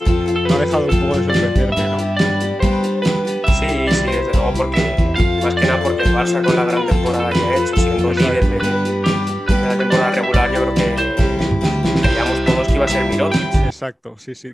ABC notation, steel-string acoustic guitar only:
X:1
M:4/4
L:1/8
Q:1/4=140
K:C
V:1 name="Steel-string acoustic guitar"
[F,CFA] [CFA] [F,CFA] [CFA] [F,CFA] [CFA] [F,CFA] [G,B,DG] | [G,,D,G,B,DG] [G,B,DG] [G,B,DG] [G,B,DG] [G,,D,G,B,DG] [G,B,DG] [G,B,DG] [G,B,DG] | [C,G,CEG] [CEG] [G,CEG] [CEG] [C,G,CEG] [CEG] [G,CEG] [CEG] | [F,CFA] [CFA] [F,CFA] [CFA] [F,CFA] [CFA] [F,CFA] [CFA] |
[F,CFA] [CFA] [F,CFA] [CFA] [F,CFA] [CFA] [F,CFA] [G,B,DG] | [G,,D,G,B,DG] [G,B,DG] [G,B,DG] [G,B,DG] [G,,D,G,B,DG] [G,B,DG] [G,B,DG] [G,B,DG] | [C,G,CEG] [CEG] [G,CEG] [CEG] [C,G,CEG] [CEG] [G,CEG] [CEG] | [C,G,CEG] [CEG] [G,CEG] [CEG] [C,G,CEG] [CEG] [G,CEG] [G,B,DG] |]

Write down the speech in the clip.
no ha dejado un poco de sorprenderme, ¿no? Sí, sí, desde luego, porque más que nada porque el Barça con la gran temporada que ha hecho, siendo Exacto. líder de, de, la temporada regular, yo creo que creíamos todos que iba a ser Mirotic. Exacto, sí, sí.